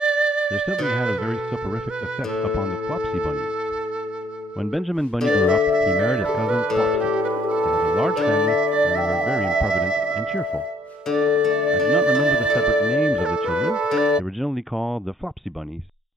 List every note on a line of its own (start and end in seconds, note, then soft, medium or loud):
0.00 0.84 D5 loud
0.78 2.25 B2 medium
0.78 1.20 B4 medium
1.18 1.92 A4 medium
1.90 2.26 B4 medium
2.24 4.46 A2 soft
2.24 4.81 A4 medium
5.21 6.71 D3 medium
5.21 5.99 D5 medium
5.21 5.31 D5 medium
5.21 5.47 D5 medium
5.30 5.39 B4 medium
5.38 5.50 D5 medium
5.47 5.72 E5 medium
5.47 5.71 E5 medium
5.47 5.98 E5 medium
5.73 8.02 E5 medium
5.73 6.01 E5 medium
5.97 6.22 D5 medium
5.97 8.23 D5 medium
5.97 6.26 D5 medium
6.20 6.49 B4 soft
6.24 6.31 A4 medium
6.24 6.51 A4 medium
6.24 6.76 A4 medium
6.29 6.34 G4 medium
6.29 6.48 A4 medium
6.47 6.70 B4 medium
6.47 6.73 B4 medium
6.47 7.25 B4 medium
6.70 8.18 A2 medium
6.70 6.87 A4 medium
6.74 6.96 A4 medium
6.74 7.51 A4 medium
6.87 6.95 A4 soft
6.94 7.46 G4 medium
6.99 7.21 G4 medium
6.99 10.14 G4 medium
7.24 7.29 B4 medium
7.24 9.98 B4 medium
7.30 7.32 A4 soft
7.30 7.35 B4 soft
7.35 7.38 D4 soft
7.35 7.41 E4 soft
7.41 7.47 G4 medium
7.41 8.18 A4 medium
7.47 8.23 A4 medium
7.47 7.58 A4 medium
7.58 7.62 A4 soft
7.63 7.73 A4 soft
7.73 7.79 A4 soft
7.79 7.88 A4 soft
7.88 7.97 A4 soft
7.97 8.02 A4 soft
8.02 8.08 A4 soft
8.08 11.01 A4 medium
8.17 10.34 D3 medium
8.17 8.65 D5 medium
8.22 8.49 D5 medium
8.22 8.72 D5 medium
8.48 8.95 E5 medium
8.48 8.70 E5 medium
8.66 8.92 D5 medium
8.71 8.97 D5 medium
8.71 11.07 D5 medium
8.91 8.99 E5 medium
8.95 10.73 E5 medium
8.95 9.01 E5 medium
8.95 9.07 G5 medium
9.01 9.11 E5 medium
9.06 9.14 E5 medium
9.11 9.17 E5 medium
9.11 9.23 G5 medium
9.18 9.23 E5 soft
9.18 9.30 E5 medium
9.23 9.31 E5 medium
9.29 9.37 E5 soft
9.29 9.38 G5 medium
9.37 9.46 E5 medium
9.37 9.47 E5 medium
9.45 9.52 E5 soft
9.45 9.54 G5 medium
9.52 9.62 E5 medium
9.52 9.61 E5 soft
9.61 9.66 E5 soft
9.61 9.68 G5 medium
9.66 9.72 E5 soft
9.66 10.08 E5 medium
9.72 9.81 E5 soft
9.82 9.90 E5 medium
9.91 9.96 E5 soft
9.97 10.02 E5 medium
10.02 10.10 E5 soft
10.10 10.17 E5 medium
10.18 10.37 E5 soft
10.32 10.67 E5 medium
10.37 12.67 E5 medium
11.05 13.21 D3 medium
11.05 13.22 D5 medium
11.05 11.17 D5 medium
11.11 13.27 D5 medium
11.17 11.21 D5 soft
11.17 11.26 D5 medium
11.27 11.35 D5 soft
11.36 11.43 D5 medium
11.43 12.87 A3 soft
11.43 11.50 D5 soft
11.50 11.58 D5 medium
11.58 11.66 D5 soft
11.66 11.71 D5 medium
11.79 13.22 D4 soft
11.79 11.88 D5 soft
11.88 11.95 D5 soft
11.96 12.01 D5 soft
12.02 12.07 D5 soft
12.08 12.14 D5 soft
12.14 13.58 E4 soft
12.14 12.20 D5 soft
12.21 12.28 D5 soft
12.28 12.37 D5 soft
12.38 12.44 D5 soft
12.44 12.48 D5 soft
12.48 13.94 A4 soft
12.48 12.56 D5 medium
12.56 12.62 D5 soft
12.62 12.71 D5 medium
12.72 12.79 D5 soft
12.79 12.85 D5 medium
12.85 12.90 D5 soft
12.91 12.99 D5 medium
12.99 13.91 D5 soft
13.18 13.69 A4 medium
13.18 13.47 A4 medium
13.25 13.50 A4 medium
13.44 14.21 B4 medium
13.44 13.69 B4 medium
13.48 13.71 B4 medium
13.67 13.91 A4 medium
13.67 14.21 A4 medium
13.72 13.99 A4 medium
13.91 14.21 D3 medium
13.91 14.18 D5 medium
13.91 14.21 D5 medium
13.98 14.21 D5 medium
14.17 14.21 E5 medium